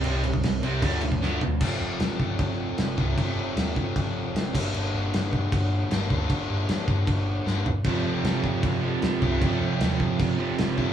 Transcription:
<<
  \new Staff \with { instrumentName = "Overdriven electric guitar" } { \clef bass \time 4/4 \key f \mixolydian \tempo 4 = 154 <c g c'>8 <c g>8 <c g>8 <c g c'>8 <d f a>8 <d f>8 <d f a>8 <d f>8 | <f, c f a c'>2.~ <f, c f a c'>8 <f, c f a c'>8 | <f, c f a c'>2.~ <f, c f a c'>8 <g, d g bes d'>8~ | <g, d g bes d'>2. <g, d g bes d'>8 <g, d g bes d'>8~ |
<g, d g bes d'>2. <g, d g bes d'>8 r8 | <f, c f a c'>2.~ <f, c f a c'>8 <f, c f a c'>8 | <f, c f a c'>2.~ <f, c f a c'>8 <f, c f a c'>8 | }
  \new Staff \with { instrumentName = "Distorted electric guitar" } { \clef bass \time 4/4 \key f \mixolydian <c g c'>8 <c g>8 <c g>8 <c g c'>8 <d a d'>8 <d a>8 <d a d'>8 <d a>8 | r1 | r1 | r1 |
r1 | <f, c f>2~ <f, c f>8 <f, c f>8 <f, c f>4 | <f, c f>2~ <f, c f>8 <f, c f>8 <f, c f>4 | }
  \new Staff \with { instrumentName = "Picked electric bass" } { \clef bass \time 4/4 \key f \mixolydian c,8 c,8 c,8 c,8 d,8 d,8 d,8 d,8 | f,,8 f,,8 f,,4 f,,4 f,,8 c,8 | f,,8 f,,8 ees,8 f,,8 f,,4 f,,8 g,,8 | g,,8 g,,8 g,,4 g,,4 g,,8 d,8 |
g,,8 g,,8 f,8 g,,8 g,,4 g,,8 g,,8 | f,,8 f,,8 f,,4 f,,4 f,,8 c,8 | f,,8 f,,8 ees,8 f,,8 f,,4 f,,8 f,,8 | }
  \new DrumStaff \with { instrumentName = "Drums" } \drummode { \time 4/4 cymc8 cymc16 bd16 <cymc sn>8 cymc8 <cymc bd>8 cymc16 bd16 sn8 tomfh8 | <cymc bd>4 <cymc sn>8 bd8 <cymc bd>4 <cymc sn>8 bd8 | <cymc bd>4 <cymc sn>8 bd8 <cymc bd>4 <cymc sn>8 <cymc bd>8 | cymc4 <cymc sn>8 bd8 <cymc bd>4 <cymc sn>8 bd8 |
<cymc bd>4 <cymc sn>8 bd8 <cymc bd>4 sn8 tomfh8 | <cymc bd>4 <cymc sn>8 bd8 <cymc bd>4 <cymc sn>8 bd8 | <cymc bd>4 <cymc sn>8 bd8 <cymc bd>4 <cymc sn>8 bd8 | }
>>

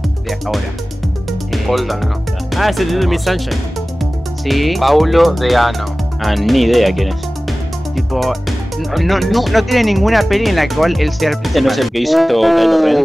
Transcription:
<<
  \new Staff \with { instrumentName = "Synth arpeggio sound" } { \time 4/4 \key d \minor \tempo 4 = 121 d'16 g'16 bes'16 d'16 d'16 g'16 bes'16 d'16 d'16 g'16 bes'16 d'16 d'16 g'16 bes'16 d'16 | c'16 e'16 a'16 c'16 c'16 e'16 a'16 c'16 c'16 e'16 a'16 c'16 c'16 e'16 a'16 c'16 | d'16 e'16 f'16 d'16 d'16 e'16 f'16 d'16 d'16 e'16 f'16 d'16 d'16 e'16 f'16 d'16 | d'16 e'16 f'16 d'16 d'16 e'16 f'16 d'16 d'16 e'16 f'16 d'16 d'16 e'16 f'16 d'16 |
d'16 g'16 bes'16 d'16 d'16 g'16 bes'16 d'16 d'16 g'16 bes'16 d'16 d'16 g'16 bes'16 d'16 | c'16 e'16 a'16 c'16 c'16 e'16 a'16 c'16 c'16 e'16 a'16 e''16 a''16 c''16 c''16 c''16 | }
  \new Staff \with { instrumentName = "Picked electric bass" } { \clef bass \time 4/4 \key d \minor g,,16 g,,16 g,,16 g,,16 g,16 g,,16 g,,16 g,,16 g,,16 g,,16 g,,16 g,,16 g,,16 g,16 g,,16 g,,16 | a,,16 a,,16 g,,16 a,,16 a,,16 a,,16 a,,16 a,,16 g,,16 a,,16 a,,16 a,,16 e,16 e,16 e,16 e,16 | d,16 d,16 d,16 d,16 a,,16 d,16 d,16 d,16 d,16 d,16 d,16 d,16 d,16 a,,16 d,16 d,16 | d,16 d,16 c,16 d,16 d,16 d,16 d,16 d,16 d,16 d,16 d,16 d,16 d,16 d,16 d,16 d,16 |
g,,16 g,,16 g,,16 g,,16 g,16 g,,16 g,,16 g,,16 g,,16 g,,16 g,,16 g,,16 g,,16 g,16 g,,16 g,,16 | a,,16 a,,16 g,,16 a,,16 a,,16 a,,16 a,,16 a,,16 a,,16 a,,16 a,16 a,16 e,16 a,16 a,16 a,16 | }
  \new DrumStaff \with { instrumentName = "Drums" } \drummode { \time 4/4 <hh bd>16 hh16 hh16 hh16 <hh bd sn>16 hh16 hh16 hh16 <cgho hh bd>16 hh16 <cgho hh>16 hh16 <hh bd sn>16 hh16 hh16 hh16 | <hh bd>16 hh16 <hh bd>16 hh16 <hh bd sn>16 hh16 <hh sn>16 <cgho hh>16 <hh bd>16 hh16 hh16 hh16 <hh bd sn>16 hh16 hh16 hh16 | <hh bd>16 hh16 hh16 hh16 <hh bd sn>16 hh16 hh16 hh16 <cgho hh bd>16 hh16 <cgho hh>16 hh16 <hh bd sn>16 hh16 hh16 hh16 | <hh bd>16 hh16 <hh bd>16 hh16 <hh bd sn>16 hh16 <hh sn>16 <cgho hh>16 <hh bd>16 hh16 hh16 hh16 <hh bd sn>16 hh16 hh16 hh16 |
<hh bd>16 hh16 hh16 hh16 <hh bd sn>16 hh16 hh16 hh16 <cgho hh bd>16 hh16 <cgho hh>16 hh16 <hh bd sn>16 hh16 hh16 hh16 | <hh bd>16 hh16 <hh bd>16 hh16 <hh bd sn>16 hh16 <hh sn>16 <cgho hh>16 <hh bd>16 hh16 hh16 hh16 <cgho hh bd sn>16 <hh sn>16 <hh sn>16 <hh sn>16 | }
>>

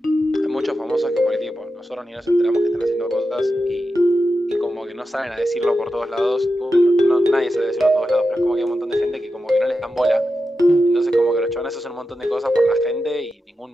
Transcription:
\new Staff \with { instrumentName = "Marimba" } { \time 2/4 \key aes \major \tempo 4 = 108 ees'8 g'8 aes'8 bes'8 | c''4. r8 | f'8 aes'8 bes'8 c''8 | g'4 f'4 |
aes'4. bes'8 | aes'4 g'4 | f'8 g'8 aes'8 bes'8 | ees''8 c''8 f'4 |
aes'4 c''8.~ c''32 ees''32 | des''4 f'4 | bes'2 | aes'16. c''32 bes'4. | }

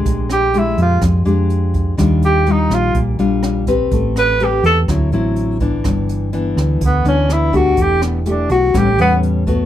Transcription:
<<
  \new Staff \with { instrumentName = "Tenor saxophone" } { \time 4/4 \key g \lydian \tempo 4 = 124 r8 g'8 e'8 f'8 r2 | r8 g'8 ees'8 f'8 r2 | r8 b'8 g'8 a'8 r2 | r2 b8 cis'8 e'8 fis'8 |
g'8 b8 d'8 fis'8 g'8 b8 r4 | }
  \new Staff \with { instrumentName = "Nylon-string guitar" } { \time 4/4 \key g \lydian << { <gis d' g'>4 <gis d' g'>4. <gis d' g'>4. | <g d' f'>4 <g d' f'>4. <g d' f'>4 <c' g' b'>8~ | <c' g' b'>4 <c' g' b'>4 <fis c' e'>8 <fis c' e'>4 <e b d'>8~ | <e b d'>4 <e b d'>4 r8 <e b d'>4 <a d' g'>8~ |
<a d' g'>4 <a d' g'>4 <g b cis'>8 <g b cis'>4 <a b fis'>8 | } \\ { bes,2 f2 | ees2 bes,2 | a2 d2 | g,2 d2 |
e2 a,2 | } >> }
  \new Staff \with { instrumentName = "Fingered electric bass" } { \clef bass \time 4/4 \key g \lydian bes,,4. f,8 f,8 f,4. | ees,4. bes,,8 bes,,8 bes,,4. | a,,4. e,8 d,8 a,,4. | g,,4. d,8 d,8 d,4. |
e,,4. b,,8 a,,8 e,4. | }
  \new DrumStaff \with { instrumentName = "Drums" } \drummode { \time 4/4 <hh bd>8 <hh ss>8 hh8 hh8 <hh bd ss>8 hh8 hh8 <hh bd>8 | <hh bd ss>8 hh8 hh8 <hh ss>8 <hh bd>8 hh8 <hh ss>8 <hh bd>8 | <hh bd>8 <hh ss>8 hh8 hh8 <hh bd ss>8 hh8 hh8 <hh bd>8 | <hh bd ss>8 hh8 hh8 <hh ss>8 <hh bd>8 hh8 <hh ss>8 <hh bd>8 |
<hh bd>8 <hh ss>8 hh8 hh8 <hh bd ss>8 hh8 hh8 <hh bd>8 | }
>>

